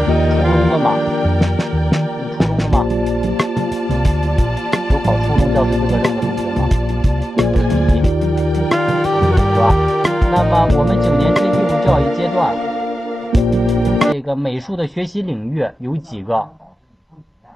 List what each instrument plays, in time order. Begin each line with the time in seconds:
Already playing: tenor saxophone D4, string section A#4 D5 G5
0.06 fingered electric bass D#2, tine electric piano D#3 A#3 F4 G4
0.10 tenor saxophone D#4, tine electric piano D5
0.43 tenor saxophone F4
0.77 tenor saxophone D4
1.07 muted fingered electric bass stroke
1.25 fingered electric bass F2
1.41 snare
1.59 snare
1.73 fingered electric bass D#2
1.91 fingered electric bass D#3, snare
2.40 fingered electric bass A1, snare
2.59 snare
2.71 fingered electric bass A#1, tine electric piano A#3 F4 G4 C5, string section F4 D5 A5, kick, closed hi-hat, muted conga
2.76 tine electric piano D5
2.90 closed hi-hat, high conga
3.06 closed hi-hat
3.23 closed hi-hat, high conga
3.39 cross-stick, closed hi-hat, muted conga
3.57 closed hi-hat, high conga, low conga
3.71 muted fingered electric bass stroke, closed hi-hat
3.89 fingered electric bass C2, closed hi-hat, low conga
4.05 fingered electric bass D2, kick, closed hi-hat, muted conga
4.23 closed hi-hat, muted conga
4.38 fingered electric bass A#1, kick, closed hi-hat
4.57 closed hi-hat
4.72 cross-stick, closed hi-hat, high conga
4.90 kick, closed hi-hat
5.04 fingered electric bass A1, closed hi-hat, high conga
5.23 closed hi-hat
5.36 fingered electric bass A#1, tine electric piano A#3 F4 G4 C5, kick, closed hi-hat, muted conga
5.41 tine electric piano D5
5.56 closed hi-hat, high conga
5.72 closed hi-hat
5.89 closed hi-hat, high conga
6.04 cross-stick, closed hi-hat, muted conga
6.22 closed hi-hat, muted conga, high conga, low conga
6.38 muted fingered electric bass stroke, closed hi-hat
6.56 fingered electric bass C2, closed hi-hat, low conga
6.71 fingered electric bass A#1, kick, closed hi-hat
6.89 closed hi-hat, muted conga
7.04 fingered electric bass C2, kick, closed hi-hat
7.22 closed hi-hat
7.36 fingered electric bass A#1, tine electric piano A#3 F4 G#4 C5 D5, string section F4 D5 G#5, cross-stick, closed hi-hat, muted conga, high conga
7.56 kick, closed hi-hat, muted conga
7.70 fingered electric bass D2, closed hi-hat, high conga
7.89 kick, closed hi-hat
8.02 fingered electric bass D#2, tine electric piano D#3 D#4 F4 G4 D5, string section A#4 D5 G5, kick, closed hi-hat
8.21 closed hi-hat, muted conga, high conga
8.37 closed hi-hat
8.55 closed hi-hat, high conga
8.71 tenor saxophone F4, cross-stick, closed hi-hat, muted conga
8.88 closed hi-hat, high conga, low conga
9.04 tenor saxophone G4, muted fingered electric bass stroke, closed hi-hat
9.22 fingered electric bass F2, closed hi-hat, low conga
9.32 tenor saxophone F#4
9.37 fingered electric bass G2, tenor saxophone G4, kick, cross-stick, closed hi-hat
9.55 closed hi-hat, muted conga
9.70 fingered electric bass D#2, kick, closed hi-hat
9.88 closed hi-hat
10.04 tenor saxophone F4, cross-stick, closed hi-hat, muted conga, high conga
10.21 kick, closed hi-hat, muted conga
10.36 fingered electric bass A1, tenor saxophone D#4, closed hi-hat, high conga
10.55 closed hi-hat
10.68 fingered electric bass A#1, tine electric piano A#3 F4 A4 C5, string section D4 A#4 F5, tenor saxophone D4, kick, closed hi-hat
10.72 tine electric piano D5
10.87 closed hi-hat, muted conga, high conga
11.04 closed hi-hat
11.20 closed hi-hat, high conga
11.36 cross-stick, closed hi-hat
11.53 closed hi-hat, muted conga, high conga, low conga
11.69 muted fingered electric bass stroke, closed hi-hat
11.87 fingered electric bass C2, closed hi-hat, low conga
13.33 fingered electric bass A#1, tine electric piano A#3 F4 G4 C5, string section D4 A#4 G5, kick, closed hi-hat
13.37 tine electric piano D5
13.52 closed hi-hat, muted conga, high conga
13.69 closed hi-hat
13.85 closed hi-hat, high conga
14.01 tenor saxophone D4, cross-stick, closed hi-hat